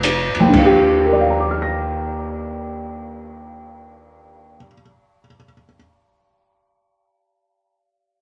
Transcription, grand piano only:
0.40 4.57 D#2 medium
0.49 4.65 D3 medium
0.57 4.74 F4 soft
0.65 4.82 G4 medium
1.05 5.18 A#4 soft
1.13 5.25 D5 soft
1.21 5.33 F5 soft
1.30 5.43 A#5 soft
1.40 5.53 D6 soft
1.51 5.64 F6 soft
1.62 5.75 A#6 soft

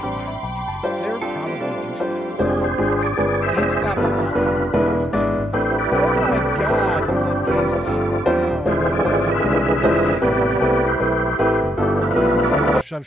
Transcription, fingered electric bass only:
0.04 0.37 A1 medium
0.43 0.64 B1 medium
0.67 0.80 F#1 medium
2.40 2.73 F1 loud
2.79 3.12 G#1 loud
3.18 3.51 G1 loud
3.57 3.78 F1 medium
3.82 3.94 F#1 loud
3.96 4.29 G1 loud
4.35 4.68 F1 loud
4.74 5.07 E1 loud
5.14 5.34 G#1 loud
5.38 5.50 G#1 loud
5.53 5.86 A1 loud
5.92 6.25 B1 loud
6.31 6.52 C2 loud
6.55 6.68 D2 loud
6.69 6.90 A1 loud
6.94 7.07 F#1 medium
7.09 7.42 G1 loud
7.49 7.81 F1 loud
7.87 8.20 G1 loud
8.27 8.47 E2 medium
8.51 8.63 D#1 loud
8.66 8.99 E1 loud
9.05 9.38 G#1 loud
9.44 9.85 C2 loud
9.84 10.16 F1 medium
10.23 10.55 A1 loud
10.62 10.94 C2 loud
11.00 11.33 B1 loud
11.39 11.60 A1 medium
11.63 11.76 F#1 medium
11.78 12.11 G1 loud
12.17 12.50 B1 loud
12.56 12.81 D2 loud

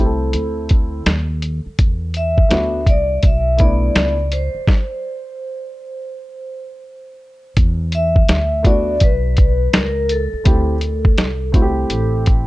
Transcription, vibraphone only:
0.00 0.67 A4 medium
2.17 2.90 E5 medium
2.89 3.25 D5 medium
3.25 3.61 E5 loud
3.61 4.34 D5 medium
4.33 6.81 C5 medium
7.95 8.62 E5 loud
8.67 9.00 D5 medium
9.04 9.77 B4 medium
9.75 10.12 A#4 medium
10.12 12.24 A4 medium

